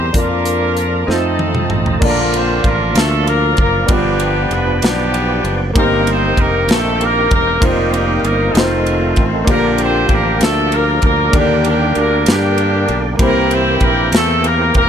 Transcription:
Already playing: E2 E3 A#3 C4 E4 G4 C5 E5 G5 A#5
0.13 F2 F3 A#3 D4 F4 A#4 D5 F5, kick, closed hi-hat
0.17 D4
0.45 closed hi-hat
0.77 closed hi-hat
1.07 F2 F3 A3 C4 D#4 F4 G#4 A4 C5 D#5 A5, snare
1.14 A4
1.39 high tom
1.55 mid tom
1.70 A1, mid tom
1.86 floor tom
2.00 A#1 D3 F3 A#3 C#4 D4 F4 A5, kick, crash
2.04 A#3 D4 F4 A#4 D5
2.09 D4
2.34 C4 C5, ride bell
2.64 A1 A#3 A#4, kick, ride bell
2.95 D2 A3 A4, snare, ride bell
3.27 A#3 A#4, ride bell
3.57 F#1 A#3 A#4, kick, ride bell
3.86 G1 G2 F3 B3 D4 F4 G4, kick, ride bell
3.90 G3 B3 D4 G4 D5
4.20 G3 G4, ride bell
4.51 F1 B3 B4, ride bell
4.82 B1 G3 B3 D4 G4, snare, ride bell
5.14 ride bell
5.44 F#1, ride bell
5.73 G1 G2 D#3 A#3 C4 D#4 F#4 A#4, kick, ride bell
5.78 G4 C5
6.07 C4 C5, ride bell
6.37 F1 A#3 A#4, kick, ride bell
6.68 A#1 A3 A4, snare, ride bell
7.01 A#3 A#4, ride bell
7.31 E1 A#3 A#4, kick, ride bell
7.60 F1 D#3 G3 A#3 C4 D#4 F4 G4 C5, kick, ride bell
7.93 G3 G4, ride bell
8.23 G1 A#3 A#4, ride bell
8.54 F1 D#3 F3 A3 C4 D#4 F4 C5, snare, ride bell
8.86 ride bell
9.16 A1, kick, ride bell
9.44 A#1 D3 F3 A#3 D4 F4 G4, kick, ride bell
9.48 A#3 D4 G4 A#4 D5
9.78 C4 C5, ride bell
10.09 A1 A#3 A#4, kick, ride bell
10.41 D2 A3 A4, snare, ride bell
10.72 A#3 A#4, ride bell
11.02 D2 A#3 A#4, kick, ride bell
11.30 D#2 D3 A#3 D4 G4, kick, ride bell
11.34 G3 A#3 D4 G4 D5
11.65 G3 G4, ride bell
11.95 D2 A#3 A#4, ride bell
12.26 G2 G3 A#3 D4 G4, snare, ride bell
12.58 ride bell
12.88 B1, ride bell
13.17 C2 C3 E3 A#3 C4 E4 G4, kick, ride bell
13.21 A#3 E4 G4 A#4 C5
13.51 C4 C5, ride bell
13.80 A#1 A#3 A#4, kick, ride bell
14.12 E2 A3 A4, snare, ride bell
14.44 A#3 A#4, ride bell
14.74 E1 A#3 A#4, kick, ride bell

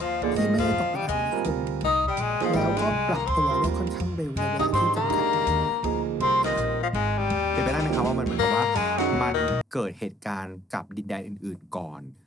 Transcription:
0.00 D#2 F3 F5
0.22 D3 F3 A#3 D#4 G#4 D5, kick, ride
0.35 G#2 D#3 D#5, ride
0.58 F3 F5, kick, ride
0.71 F2
0.95 G3 G5
1.08 D#2 G#3 G#5, hi-hat pedal, ride
1.32 G3 C4 F4 A#4
1.44 D2, hi-hat pedal, ride
1.67 ride
1.81 C2 D#4, ride
1.86 D#6
2.04 G3, kick
2.09 G5
2.17 A#1 G#3, hi-hat pedal, ride
2.23 G#5
2.40 F3 A#3 D#4 G#4, muted upright bass stroke, snare, ride
2.45 F5
2.53 G#1 G3 G5, ride
2.77 G#3 G#5, snare, ride
2.91 C2
3.13 A#3 A#5, snare
3.26 D2 C4 C6, ride
3.50 G3 C4 F4 A#4
3.63 D#2, hi-hat pedal, ride
3.87 ride
3.99 F2, ride
4.23 muted upright bass stroke
4.35 G2 G#3 G#5, hi-hat pedal, ride
4.59 D#3 G#3 D4 D#4 G4 D#6, kick, ride
4.72 G#2 C4 C6, ride
4.96 A#3 A#5
5.09 F2 D#3 G#3 D4 G4, ride
5.33 ride
5.46 D#2, hi-hat pedal, ride
5.69 muted upright bass stroke
5.83 D2 F3 A#3 D#4 G#4, ride
6.20 C2 G3 C4 F4 A#4 C6, ride
6.44 D#3 D#5, snare, ride
6.56 A#1, hi-hat pedal
6.83 F3 F5
6.93 G#1 G#3 G#5, ride
7.18 G3 G5
7.30 D#2, ride
7.54 snare
7.66 C#2, snare, hi-hat pedal
7.78 snare
7.89 F3 A#3 D#4 G4, snare
8.03 D#2, snare
8.26 kick, crash
8.39 G#2 A#3 A#5
8.62 ride
8.75 F#2 G#3 G#5, hi-hat pedal, ride
8.97 D#3 F#3 G#3 C#4 F#4 F#5, snare, ride
9.13 D#2
9.34 D#3 D#5
9.48 B1, ride

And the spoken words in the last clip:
ที่ไม่ได้ตกเป็นอาณานิคมแล้วก็ปรับตัวได้ค่อนข้างเร็วในเวลาที่จำกัดมากค่ะเป็นไปได้ไหมครับว่ามันเหมือนกับว่ามันเกิดเหตุการณ์กับดินแดนอื่น ๆก่อน